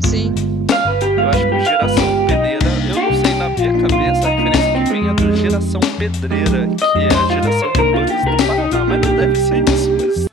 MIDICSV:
0, 0, Header, 1, 5, 480
1, 0, Start_track
1, 0, Key_signature, -3, "minor"
1, 0, Tempo, 642398
1, 34, Time_signature, 4, 2, 24, 8
1, 7675, End_track
2, 0, Start_track
2, 0, Title_t, "Clean electric guitar"
2, 0, Program_c, 0, 27
2, 539, Note_on_c, 0, 77, 120
2, 646, Note_off_c, 0, 77, 0
2, 653, Note_on_c, 0, 71, 72
2, 759, Note_off_c, 0, 71, 0
2, 760, Note_on_c, 0, 67, 86
2, 876, Note_off_c, 0, 67, 0
2, 882, Note_on_c, 0, 77, 77
2, 993, Note_off_c, 0, 77, 0
2, 999, Note_on_c, 0, 71, 88
2, 1116, Note_off_c, 0, 71, 0
2, 1135, Note_on_c, 0, 67, 74
2, 1240, Note_off_c, 0, 67, 0
2, 1242, Note_on_c, 0, 77, 104
2, 1358, Note_off_c, 0, 77, 0
2, 1366, Note_on_c, 0, 71, 64
2, 1475, Note_off_c, 0, 71, 0
2, 1488, Note_on_c, 0, 67, 61
2, 1714, Note_off_c, 0, 67, 0
2, 1725, Note_on_c, 0, 63, 81
2, 1953, Note_off_c, 0, 63, 0
2, 2218, Note_on_c, 0, 67, 79
2, 2696, Note_off_c, 0, 67, 0
2, 2696, Note_on_c, 0, 65, 79
2, 2905, Note_off_c, 0, 65, 0
2, 2930, Note_on_c, 0, 65, 77
2, 3156, Note_off_c, 0, 65, 0
2, 3175, Note_on_c, 0, 63, 75
2, 3398, Note_off_c, 0, 63, 0
2, 3420, Note_on_c, 0, 63, 74
2, 3527, Note_off_c, 0, 63, 0
2, 3547, Note_on_c, 0, 60, 81
2, 3646, Note_off_c, 0, 60, 0
2, 3663, Note_on_c, 0, 56, 75
2, 4115, Note_off_c, 0, 56, 0
2, 5093, Note_on_c, 0, 75, 87
2, 5317, Note_off_c, 0, 75, 0
2, 5338, Note_on_c, 0, 72, 83
2, 5446, Note_off_c, 0, 72, 0
2, 5453, Note_on_c, 0, 65, 83
2, 5559, Note_off_c, 0, 65, 0
2, 5582, Note_on_c, 0, 70, 65
2, 5693, Note_off_c, 0, 70, 0
2, 5693, Note_on_c, 0, 72, 85
2, 5799, Note_off_c, 0, 72, 0
2, 5818, Note_on_c, 0, 70, 87
2, 5926, Note_off_c, 0, 70, 0
2, 5932, Note_on_c, 0, 65, 89
2, 6039, Note_off_c, 0, 65, 0
2, 6052, Note_on_c, 0, 67, 77
2, 6174, Note_off_c, 0, 67, 0
2, 6174, Note_on_c, 0, 70, 76
2, 6279, Note_off_c, 0, 70, 0
2, 6284, Note_on_c, 0, 67, 94
2, 6399, Note_off_c, 0, 67, 0
2, 6409, Note_on_c, 0, 63, 81
2, 6517, Note_off_c, 0, 63, 0
2, 6520, Note_on_c, 0, 65, 86
2, 6636, Note_off_c, 0, 65, 0
2, 6648, Note_on_c, 0, 67, 88
2, 6756, Note_off_c, 0, 67, 0
2, 6767, Note_on_c, 0, 67, 94
2, 7675, Note_off_c, 0, 67, 0
2, 7675, End_track
3, 0, Start_track
3, 0, Title_t, "Tine electric piano"
3, 0, Program_c, 1, 4
3, 25, Note_on_c, 1, 56, 77
3, 27, Note_on_c, 1, 59, 73
3, 31, Note_on_c, 1, 65, 94
3, 587, Note_off_c, 1, 56, 0
3, 588, Note_off_c, 1, 59, 0
3, 590, Note_off_c, 1, 65, 0
3, 875, Note_on_c, 1, 56, 71
3, 878, Note_on_c, 1, 59, 67
3, 882, Note_on_c, 1, 65, 85
3, 1191, Note_off_c, 1, 56, 0
3, 1193, Note_off_c, 1, 59, 0
3, 1195, Note_off_c, 1, 65, 0
3, 1355, Note_on_c, 1, 56, 75
3, 1357, Note_on_c, 1, 59, 74
3, 1363, Note_on_c, 1, 65, 88
3, 1751, Note_off_c, 1, 56, 0
3, 1752, Note_off_c, 1, 59, 0
3, 1755, Note_off_c, 1, 65, 0
3, 1956, Note_on_c, 1, 58, 70
3, 1956, Note_on_c, 1, 62, 62
3, 1961, Note_on_c, 1, 63, 68
3, 2513, Note_off_c, 1, 58, 0
3, 2513, Note_off_c, 1, 62, 0
3, 2515, Note_off_c, 1, 63, 0
3, 2795, Note_on_c, 1, 58, 73
3, 2798, Note_on_c, 1, 62, 67
3, 2804, Note_on_c, 1, 63, 78
3, 3112, Note_off_c, 1, 58, 0
3, 3113, Note_off_c, 1, 62, 0
3, 3116, Note_off_c, 1, 63, 0
3, 3275, Note_on_c, 1, 58, 76
3, 3280, Note_on_c, 1, 62, 73
3, 3285, Note_on_c, 1, 65, 84
3, 3671, Note_off_c, 1, 58, 0
3, 3673, Note_off_c, 1, 62, 0
3, 3676, Note_off_c, 1, 65, 0
3, 3871, Note_on_c, 1, 56, 68
3, 3876, Note_on_c, 1, 63, 61
3, 3877, Note_on_c, 1, 67, 73
3, 4430, Note_off_c, 1, 56, 0
3, 4432, Note_off_c, 1, 63, 0
3, 4433, Note_off_c, 1, 67, 0
3, 4714, Note_on_c, 1, 56, 101
3, 4717, Note_on_c, 1, 63, 83
3, 4720, Note_on_c, 1, 67, 107
3, 5031, Note_off_c, 1, 56, 0
3, 5033, Note_off_c, 1, 63, 0
3, 5034, Note_off_c, 1, 67, 0
3, 5193, Note_on_c, 1, 56, 75
3, 5198, Note_on_c, 1, 63, 70
3, 5199, Note_on_c, 1, 67, 79
3, 5590, Note_off_c, 1, 56, 0
3, 5592, Note_off_c, 1, 63, 0
3, 5592, Note_off_c, 1, 67, 0
3, 5789, Note_on_c, 1, 58, 71
3, 5794, Note_on_c, 1, 62, 62
3, 5798, Note_on_c, 1, 63, 72
3, 6349, Note_off_c, 1, 58, 0
3, 6351, Note_off_c, 1, 62, 0
3, 6353, Note_off_c, 1, 63, 0
3, 6631, Note_on_c, 1, 58, 89
3, 6635, Note_on_c, 1, 62, 70
3, 6639, Note_on_c, 1, 63, 81
3, 6950, Note_off_c, 1, 58, 0
3, 6951, Note_off_c, 1, 62, 0
3, 6953, Note_off_c, 1, 63, 0
3, 7113, Note_on_c, 1, 58, 69
3, 7115, Note_on_c, 1, 62, 70
3, 7119, Note_on_c, 1, 63, 86
3, 7509, Note_off_c, 1, 58, 0
3, 7510, Note_off_c, 1, 62, 0
3, 7512, Note_off_c, 1, 63, 0
3, 7675, End_track
4, 0, Start_track
4, 0, Title_t, "Fingered electric bass"
4, 0, Program_c, 2, 33
4, 30, Note_on_c, 2, 31, 92
4, 254, Note_off_c, 2, 31, 0
4, 265, Note_on_c, 2, 31, 86
4, 491, Note_off_c, 2, 31, 0
4, 633, Note_on_c, 2, 31, 82
4, 965, Note_off_c, 2, 31, 0
4, 993, Note_on_c, 2, 43, 85
4, 1215, Note_off_c, 2, 43, 0
4, 1357, Note_on_c, 2, 31, 90
4, 1687, Note_off_c, 2, 31, 0
4, 1709, Note_on_c, 2, 35, 82
4, 1825, Note_off_c, 2, 35, 0
4, 1949, Note_on_c, 2, 36, 98
4, 2173, Note_off_c, 2, 36, 0
4, 2315, Note_on_c, 2, 36, 80
4, 2646, Note_off_c, 2, 36, 0
4, 2668, Note_on_c, 2, 34, 92
4, 3007, Note_off_c, 2, 34, 0
4, 3031, Note_on_c, 2, 36, 77
4, 3364, Note_off_c, 2, 36, 0
4, 3390, Note_on_c, 2, 36, 89
4, 3614, Note_off_c, 2, 36, 0
4, 3748, Note_on_c, 2, 41, 74
4, 3861, Note_off_c, 2, 41, 0
4, 3866, Note_on_c, 2, 41, 92
4, 4092, Note_off_c, 2, 41, 0
4, 4104, Note_on_c, 2, 41, 91
4, 4331, Note_off_c, 2, 41, 0
4, 4471, Note_on_c, 2, 41, 85
4, 4804, Note_off_c, 2, 41, 0
4, 4827, Note_on_c, 2, 53, 86
4, 5053, Note_off_c, 2, 53, 0
4, 5191, Note_on_c, 2, 41, 89
4, 5524, Note_off_c, 2, 41, 0
4, 5551, Note_on_c, 2, 44, 96
4, 5666, Note_off_c, 2, 44, 0
4, 5788, Note_on_c, 2, 36, 102
4, 6013, Note_off_c, 2, 36, 0
4, 6149, Note_on_c, 2, 36, 88
4, 6483, Note_off_c, 2, 36, 0
4, 6512, Note_on_c, 2, 34, 91
4, 6849, Note_off_c, 2, 34, 0
4, 6874, Note_on_c, 2, 36, 81
4, 7205, Note_off_c, 2, 36, 0
4, 7227, Note_on_c, 2, 36, 91
4, 7452, Note_off_c, 2, 36, 0
4, 7593, Note_on_c, 2, 41, 81
4, 7675, Note_off_c, 2, 41, 0
4, 7675, End_track
5, 0, Start_track
5, 0, Title_t, "Drums"
5, 31, Note_on_c, 9, 36, 98
5, 31, Note_on_c, 9, 42, 80
5, 105, Note_off_c, 9, 36, 0
5, 106, Note_off_c, 9, 42, 0
5, 274, Note_on_c, 9, 42, 58
5, 348, Note_off_c, 9, 42, 0
5, 513, Note_on_c, 9, 42, 80
5, 513, Note_on_c, 9, 54, 98
5, 517, Note_on_c, 9, 38, 104
5, 588, Note_off_c, 9, 42, 0
5, 588, Note_off_c, 9, 54, 0
5, 592, Note_off_c, 9, 38, 0
5, 753, Note_on_c, 9, 42, 59
5, 827, Note_off_c, 9, 42, 0
5, 992, Note_on_c, 9, 36, 77
5, 995, Note_on_c, 9, 42, 78
5, 1067, Note_off_c, 9, 36, 0
5, 1069, Note_off_c, 9, 42, 0
5, 1233, Note_on_c, 9, 42, 59
5, 1307, Note_off_c, 9, 42, 0
5, 1471, Note_on_c, 9, 36, 71
5, 1471, Note_on_c, 9, 42, 78
5, 1471, Note_on_c, 9, 54, 114
5, 1476, Note_on_c, 9, 38, 100
5, 1546, Note_off_c, 9, 36, 0
5, 1546, Note_off_c, 9, 42, 0
5, 1546, Note_off_c, 9, 54, 0
5, 1550, Note_off_c, 9, 38, 0
5, 1709, Note_on_c, 9, 42, 57
5, 1710, Note_on_c, 9, 36, 79
5, 1784, Note_off_c, 9, 36, 0
5, 1784, Note_off_c, 9, 42, 0
5, 1945, Note_on_c, 9, 49, 95
5, 1949, Note_on_c, 9, 36, 99
5, 2020, Note_off_c, 9, 49, 0
5, 2024, Note_off_c, 9, 36, 0
5, 2189, Note_on_c, 9, 42, 51
5, 2264, Note_off_c, 9, 42, 0
5, 2423, Note_on_c, 9, 42, 78
5, 2423, Note_on_c, 9, 54, 100
5, 2428, Note_on_c, 9, 38, 105
5, 2498, Note_off_c, 9, 42, 0
5, 2498, Note_off_c, 9, 54, 0
5, 2503, Note_off_c, 9, 38, 0
5, 2669, Note_on_c, 9, 42, 59
5, 2743, Note_off_c, 9, 42, 0
5, 2909, Note_on_c, 9, 36, 91
5, 2909, Note_on_c, 9, 42, 73
5, 2984, Note_off_c, 9, 36, 0
5, 2984, Note_off_c, 9, 42, 0
5, 3150, Note_on_c, 9, 42, 64
5, 3225, Note_off_c, 9, 42, 0
5, 3391, Note_on_c, 9, 36, 75
5, 3392, Note_on_c, 9, 42, 80
5, 3392, Note_on_c, 9, 54, 103
5, 3396, Note_on_c, 9, 38, 105
5, 3466, Note_off_c, 9, 36, 0
5, 3466, Note_off_c, 9, 42, 0
5, 3466, Note_off_c, 9, 54, 0
5, 3471, Note_off_c, 9, 38, 0
5, 3630, Note_on_c, 9, 42, 56
5, 3704, Note_off_c, 9, 42, 0
5, 3869, Note_on_c, 9, 36, 106
5, 3869, Note_on_c, 9, 42, 87
5, 3944, Note_off_c, 9, 36, 0
5, 3944, Note_off_c, 9, 42, 0
5, 3997, Note_on_c, 9, 38, 30
5, 4072, Note_off_c, 9, 38, 0
5, 4107, Note_on_c, 9, 42, 60
5, 4182, Note_off_c, 9, 42, 0
5, 4348, Note_on_c, 9, 42, 80
5, 4348, Note_on_c, 9, 54, 107
5, 4353, Note_on_c, 9, 38, 108
5, 4423, Note_off_c, 9, 42, 0
5, 4423, Note_off_c, 9, 54, 0
5, 4427, Note_off_c, 9, 38, 0
5, 4587, Note_on_c, 9, 42, 66
5, 4662, Note_off_c, 9, 42, 0
5, 4827, Note_on_c, 9, 42, 87
5, 4828, Note_on_c, 9, 36, 86
5, 4902, Note_off_c, 9, 42, 0
5, 4903, Note_off_c, 9, 36, 0
5, 5068, Note_on_c, 9, 42, 61
5, 5143, Note_off_c, 9, 42, 0
5, 5307, Note_on_c, 9, 42, 85
5, 5307, Note_on_c, 9, 54, 106
5, 5308, Note_on_c, 9, 36, 76
5, 5312, Note_on_c, 9, 38, 100
5, 5382, Note_off_c, 9, 42, 0
5, 5382, Note_off_c, 9, 54, 0
5, 5383, Note_off_c, 9, 36, 0
5, 5386, Note_off_c, 9, 38, 0
5, 5548, Note_on_c, 9, 42, 54
5, 5623, Note_off_c, 9, 42, 0
5, 5789, Note_on_c, 9, 42, 79
5, 5790, Note_on_c, 9, 36, 109
5, 5864, Note_off_c, 9, 36, 0
5, 5864, Note_off_c, 9, 42, 0
5, 6031, Note_on_c, 9, 42, 50
5, 6106, Note_off_c, 9, 42, 0
5, 6266, Note_on_c, 9, 42, 84
5, 6266, Note_on_c, 9, 54, 110
5, 6270, Note_on_c, 9, 38, 113
5, 6341, Note_off_c, 9, 42, 0
5, 6341, Note_off_c, 9, 54, 0
5, 6345, Note_off_c, 9, 38, 0
5, 6511, Note_on_c, 9, 42, 59
5, 6586, Note_off_c, 9, 42, 0
5, 6747, Note_on_c, 9, 42, 79
5, 6749, Note_on_c, 9, 36, 91
5, 6822, Note_off_c, 9, 42, 0
5, 6823, Note_off_c, 9, 36, 0
5, 6984, Note_on_c, 9, 42, 63
5, 7058, Note_off_c, 9, 42, 0
5, 7223, Note_on_c, 9, 42, 86
5, 7223, Note_on_c, 9, 54, 104
5, 7228, Note_on_c, 9, 36, 85
5, 7228, Note_on_c, 9, 38, 116
5, 7298, Note_off_c, 9, 42, 0
5, 7298, Note_off_c, 9, 54, 0
5, 7302, Note_off_c, 9, 36, 0
5, 7302, Note_off_c, 9, 38, 0
5, 7465, Note_on_c, 9, 42, 61
5, 7540, Note_off_c, 9, 42, 0
5, 7675, End_track
0, 0, End_of_file